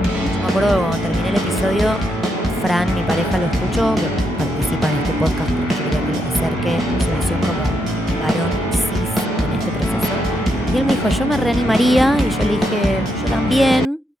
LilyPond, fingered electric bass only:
\new Staff \with { instrumentName = "Fingered electric bass" } { \clef bass \time 4/4 \key e \minor \tempo 4 = 138 a,,16 fis,16 fis,8. c,8 r16 a,,8. a,,16 r16 fis,16 fis,,8 | fis,,16 r16 a,8 r8 fis,,8 r16 a,,8. fis,,4 | e,,16 d,16 d,8. g,,8 r16 e,,8. e,,16 r16 d,16 d,8 | d,16 r16 e,8 r8 d,8 r16 e,,8. g,,8 a,,8 |
a,,16 fis,16 fis,8. c,8 r16 a,,8. a,,16 r16 fis,16 fis,,8 | fis,,16 r16 a,8 r8 fis,,8 r16 a,,8. f,,4 | e,,16 d,16 d,8. g,,8 r16 e,,8. e,,16 r16 d,16 d,8 | d,16 r16 d8 r8 c,8 r16 d,16 c,8 b,,8 a,,8 | }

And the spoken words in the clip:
yo me acuerdo que cuando terminé el episodio, Fran, mi pareja, lo escuchó, que participa en este podcast porque yo quería que él acerque su visión como varón cis en este proceso. Y él me dijo, yo me reanimaría y yo le dije, yo también.